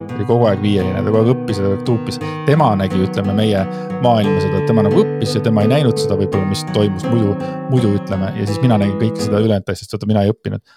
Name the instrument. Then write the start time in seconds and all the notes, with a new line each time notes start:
nylon-string guitar
0.09 B2
0.45 D#3
0.79 D#3 B3
1.14 B3
1.48 D#3 B3
1.85 D#3
2.21 D#3
2.54 F#3
2.90 F#3 B3
3.24 B3
3.58 F#3 B3
3.90 F#3
4.24 D3
4.57 A3
4.91 A3 B3
5.26 B3
5.60 A3 B3
5.96 A3
6.33 D#3
6.67 F#3
7.03 F#3 C4
7.40 C4
7.77 F#3 C4
8.12 F#3
8.47 E3
8.82 G#3
9.19 G#3 B3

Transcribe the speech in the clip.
ta oli kogu aeg viieline, ta kogu aeg õppis ja kogu aeg tuupis. tema nägi, ütleme meie maailma seda, tema nagu õppis ja tema ei näinud seda võib-olla, mis toimus muidu, muidu ütleme ja siis mina nägin kõike seda ülejäänud asja, sest vaata, mina ei õppinud.